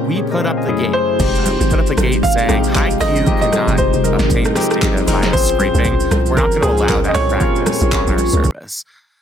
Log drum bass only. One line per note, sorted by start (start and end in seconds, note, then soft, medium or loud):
1.20 1.57 F1 loud
1.61 1.94 G#1 medium
1.97 2.34 G#1 medium
2.49 2.97 A#1 medium
3.01 3.24 G#1 loud
3.67 3.91 F1 loud
3.93 4.17 F1 loud
4.19 4.29 G#1 medium
5.08 5.35 F1 medium
5.33 5.70 A#1 loud
5.74 6.08 C2 loud
6.11 6.48 C2 medium
6.63 7.11 C#2 loud
7.15 7.38 C2 loud
7.81 8.05 A#1 loud
8.07 8.30 A#1 medium
8.33 8.43 C#2 medium